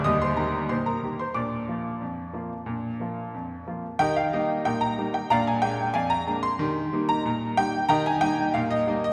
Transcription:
<<
  \new Staff \with { instrumentName = "Grand piano" } { \time 2/4 \key ees \major \tempo 4 = 92 <ees'' ees'''>16 <c'' c'''>16 <bes' bes''>8 <c'' c'''>16 <bes' bes''>8 <c'' c'''>16 | <d'' d'''>2~ | <d'' d'''>4. r8 | <bes' ees'' g''>16 f''16 ees''8 <bes' ees'' g''>16 bes''8 g''16 |
<d'' f'' bes''>16 aes''16 g''8 <d'' f'' aes''>16 bes''8 c'''16~ | c'''8. bes''8. g''8 | <ees'' g'' bes''>16 aes''16 g''8 f''16 ees''8 ees''16 | }
  \new Staff \with { instrumentName = "Grand piano" } { \time 2/4 \key ees \major <ees, g>8 <ees bes g'>8 bes,8 <ees bes g'>8 | <bes, d'>8 <f bes f'>8 f,8 <f bes f'>8 | <bes, d'>8 <f bes f'>8 f,8 <f bes f'>8 | <ees g'>8 <g bes ees'>8 bes,8 <g bes ees'>8 |
<bes, d'>8 <aes bes d'>8 f,8 <aes bes d'>8 | <ees g'>8 <g bes ees'>8 bes,8 <g bes ees'>8 | <ees g'>8 <g bes ees'>8 bes,8 <g bes ees'>8 | }
>>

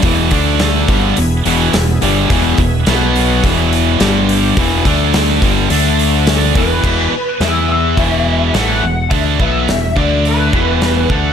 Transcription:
<<
  \new Staff \with { instrumentName = "Lead electric guitar" } { \time 4/4 \key d \lydian \tempo 4 = 106 r1 | r1 | r2. r8 b'8~ | b'4 e''8 e''4. fis''4 |
e''8 e''4 d''8 b'4. fis''8 | }
  \new Staff \with { instrumentName = "Tonewheel organ" } { \time 4/4 \key d \lydian r8 <d' a' a''>4 <b gis' e''>2~ <b gis' e''>8~ | <b gis' e''>4 <b fis' fis''>4 <b gis' e''>4 <d' g' g''>4 | r8 <d' a' a''>4 r8 <d' a' a''>4. r8 | r1 |
r1 | }
  \new Staff \with { instrumentName = "Distorted electric guitar" } { \clef bass \time 4/4 \key d \lydian <e, b, e>8 <d a d'>4 <g, d g>8 <e, b,>8 <e, b, e>8 <e, b,>8 <g, d g>8 | <e, b, e>8 <e, b,>8 <b, fis b>4 <e, b, e>4 <g, d g>4 | <e, b, e>8 <d a d'>4 <g, d g>8 <d a d'>4. <e, b, e>8 | <e, b, e>8 r8 <e b e'>4 <e, b, e>4 <a, e a>8 <e, b,>8 |
<d a d'>8 <b, fis b>8 <e, b,>8 <d a d'>4 <e, b, e>4 <d a d'>8 | }
  \new Staff \with { instrumentName = "Overdriven electric guitar" } { \clef bass \time 4/4 \key d \lydian <e, b, e>8 <d a d'>4 <g, d g>8 <e, b,>8 <e, b, e>8 <e, b,>8 <g, d g>8 | <e, b, e>8 <e, b,>8 <b, fis b>4 <e, b, e>4 <g, d g>4 | <e, b, e>8 <d a d'>4 <g, d g>8 <d a d'>4. <e, b, e>8 | <e, b, e>8 r8 <e b e'>4 <e, b, e>4 <a, e a>8 <e, b,>8 |
<d a d'>8 <b, fis b>8 <e, b,>8 <d a d'>4 <e, b, e>4 <d a d'>8 | }
  \new Staff \with { instrumentName = "Fingered electric bass" } { \clef bass \time 4/4 \key d \lydian e,,8 d,4 g,,8 e,,8 e,,8 e,,8 g,,8 | e,,8 e,,8 b,,4 r4 g,,4 | e,,8 d,4 g,,8 d,4. e,,8 | e,,8 r8 e,4 e,,4 a,,8 e,,8 |
d,8 b,,8 e,,8 d,4 e,,4 d,8 | }
  \new DrumStaff \with { instrumentName = "Drums" } \drummode { \time 4/4 <hho bd>8 <hho bd>8 <hho sn>8 <hho bd>8 hho8 hho8 <hho sn>8 hho8 | <hho bd>8 <hho bd>8 <hho sn>8 hho8 <hho bd>8 hho8 <hho sn>8 hho8 | <hho bd>8 <hho bd>8 <hho sn>8 <hho bd sn>8 hho8 hho8 <hho sn>8 <hho bd>8 | <cymc bd>4 <hho sn>4 <hho bd>4 <hho sn>4 |
<hho bd>8 bd8 <hho sn>8 bd8 hho8 bd8 <hho sn>8 bd8 | }
>>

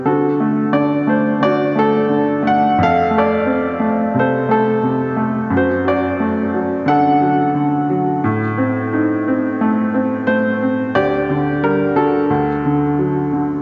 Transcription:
<<
  \new Staff \with { instrumentName = "Upright piano" } { \time 4/4 \key d \phrygian \tempo 4 = 88 << { a'4 d''8 c''8 d''8 a'4 fis''8 | f''8 d''4. c''8 a'4 r8 | c''8 d''4. fis''4. r8 | r2. c''4 |
d''4 bes'8 a'4. r4 | } \\ { fis'2 fis'2 | a'8 a'4. a'2 | fis'8 fis'4. a'2 | r1 |
g'4. fis'2 r8 | } >> }
  \new Staff \with { instrumentName = "Upright piano" } { \clef bass \time 4/4 \key d \phrygian d8 a8 d8 a8 d8 a8 d8 a8 | f,8 a8 c'8 a8 c8 a8 c8 a8 | fis,8 fis8 a8 fis8 d8 fis8 d8 fis8 | a,8 c'8 ees'8 c'8 a8 c'8 a8 c'8 |
d,8 d8 g8 d8 d,8 d8 fis8 d8 | }
>>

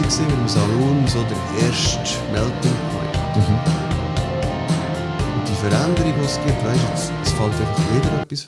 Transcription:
<<
  \new Staff \with { instrumentName = "Tenor saxophone" } { \time 4/4 \key f \mixolydian \tempo 4 = 116 d'8 d'8 c'4 c'8 c'16 d'8. r8 | c'8. a8. g4 a16 bes8. c'8~ | c'8 ees'4 f'8 d'8 a16 bes8. c'8~ | c'8 ees'4 f'8 g'8 f'16 g'8. f'8 | }
  \new Staff \with { instrumentName = "Twelve-string acoustic guitar" } { \time 4/4 \key f \mixolydian r1 | r1 | <f, c f a c' f'>8 <f c' f'>8 <f, c f a c' f'>8 <f a c' f'>8 <f a c' f'>8 <f a c' f'>8 <f, c f a c' f'>8 <c' d' f'>8 | <bes, f c' d' f'>8 <c' f'>8 <bes, f c' d' f'>8 <c' d' f'>8 <ees bes ees' g'>8 <bes ees' g'>8 <ees bes ees' g'>8 <bes ees' g'>8 | }
  \new Staff \with { instrumentName = "Overdriven electric guitar" } { \time 4/4 \key f \mixolydian <f, c f a c' f'>8 <f, c f a c' f'>8 <f, c f a c' f'>8 <f, c f a c' f'>8 <f, c f a c' f'>8 <f, c f a c' f'>8 <f, c f a c' f'>8 <bes, f bes d' f'>8 | <bes, f bes d' f'>8 <bes, f bes d' f'>8 <bes, f bes d' f'>8 <bes, f bes d' f'>8 <ees bes ees' g'>8 <ees bes ees' g'>8 <ees bes ees' g'>8 <ees bes ees' g'>8 | <f, c f a c' f'>8 <f, c f a c' f'>8 <f, c f a c' f'>8 <f, c f a c' f'>8 <f, c f a c' f'>8 <f, c f a c' f'>8 <f, c f a c' f'>8 <bes, d bes d' f'>8 | <bes, d bes d' f'>8 <bes, d bes d' f'>8 <bes, d bes d' f'>8 <bes, d bes d' f'>8 <ees bes ees' g'>8 <ees bes ees' g'>8 <ees bes ees' g'>8 <ees bes ees' g'>8 | }
  \new Staff \with { instrumentName = "Fingered electric bass" } { \clef bass \time 4/4 \key f \mixolydian f,,8 f,,8 f,,8 f,,8 a,,8 f,,8 f,,8 bes,,8 | bes,,8 bes,,8 bes,,8 bes,,8 ees,8 ees,8 ees,8 e,8 | f,,8 f,,8 f,,8 f,,8 a,,8 f,,8 f,,8 bes,,8 | bes,,8 bes,,8 bes,,8 bes,,8 ees,8 ees,8 ees,8 g,8 | }
  \new DrumStaff \with { instrumentName = "Drums" } \drummode { \time 4/4 <hh bd>8 <hh bd>8 <hh sn tamb>8 hh8 <hh bd>8 hh8 <hh sn tamb>8 <hh bd>8 | hh8 <hh bd>8 <hh sn tamb>8 hh8 <hh bd>8 hh8 <hh sn tamb>8 <hh bd>8 | <hh bd>8 <hh bd>8 <hh sn tamb>8 hh8 <hh bd>8 hh8 <hh sn tamb>8 <hh bd>8 | hh8 <hh bd>8 <hh sn tamb>8 hh8 <hh bd>8 hh8 <hh sn tamb>8 <hh bd>8 | }
>>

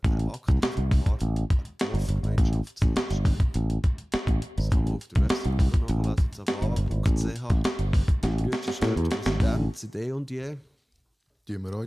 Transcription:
<<
  \new Staff \with { instrumentName = "Fingered electric bass" } { \clef bass \time 4/4 \key c \lydian \tempo 4 = 103 a,,8 r16 c,16 r16 c,8 r16 a,,8 r8. g,,16 g,,16 gis,,16 | a,,8 r16 a,,16 r16 g,,8 r16 a,,8 r8. a,,16 r16 gis,,16 | a,,8 r16 c,16 r16 c,8 r16 a,,8 r8. g,,16 g,,16 gis,,16 | a,,8 r16 a,,16 r16 g,,8 r16 a,,8 r8 a,16 e,16 r16 gis,,16 |
a,,8 r2. r8 | }
  \new DrumStaff \with { instrumentName = "Drums" } \drummode { \time 4/4 <hh bd>16 hh16 hh16 <hh bd>16 <hh sn>16 hh16 <hho bd>16 <hh bd>16 hh16 hh16 <hh bd>16 hh16 <hh sn>16 hh16 hh16 hh16 | <hh bd>16 hh16 hh16 <hh bd>16 <hh sn>16 hh16 <hho bd>16 <hh bd>16 hh16 hh16 <hh bd>16 hh16 <hh sn>16 <hh bd>16 hh16 hh16 | <hh bd>16 hh16 hh16 <hh bd>16 <hh sn>16 hh16 <hho bd>16 <hh bd>16 hh16 hh16 <hh bd>16 hh16 <hh sn>16 hh16 hh16 hh16 | <hh bd>16 hh16 hh16 <hh bd>16 <hh sn>16 hh16 <hho bd>16 <hh bd>16 <hh sn>16 hh16 <hh sn>16 <hh sn>16 <hh sn>16 hh16 <hh sn>16 <hh sn>16 |
<hho bd>4 r4 r4 r4 | }
>>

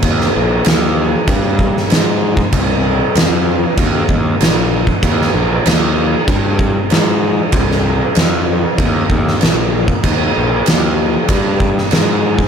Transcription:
<<
  \new Staff \with { instrumentName = "Picked electric bass" } { \clef bass \time 4/4 \key c \minor \tempo 4 = 96 ees,8 bes,,8 ees,4 g,4 aes,4 | c,4 f,4 ees,8 ees,8 bes,,4 | ees,8 bes,,8 ees,4 g,4 aes,4 | c,4 f,4 ees,8 ees,8 bes,,4 |
ees,8 bes,,8 ees,4 g,4 aes,4 | }
  \new DrumStaff \with { instrumentName = "Drums" } \drummode { \time 4/4 <cymc bd>16 sn8. <cymc sn>4 <cymc bd>8 bd16 sn16 <cymc sn>8. bd16 | <cymc bd>4 <cymc sn>4 <cymc bd>8 bd8 <cymc sn>8. bd16 | <cymc bd>16 sn8. <cymc sn>4 <cymc bd>8 bd8 <cymc sn>4 | <cymc bd>16 sn8. <cymc sn>4 <cymc bd>8 bd16 sn16 <cymc sn>8. bd16 |
<cymc bd>4 <cymc sn>4 <cymc bd>8 bd16 sn16 <cymc sn>8. bd16 | }
>>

